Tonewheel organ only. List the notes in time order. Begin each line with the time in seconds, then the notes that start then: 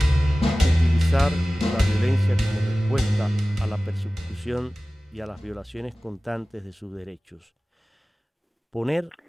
0.01 D2
0.42 D2
0.60 E2
1.20 F2
1.61 F2
1.80 G2
2.39 A2
2.98 G#2
3.58 G2
4.17 E2
4.76 D2
5.36 B1
5.95 A1
6.54 G1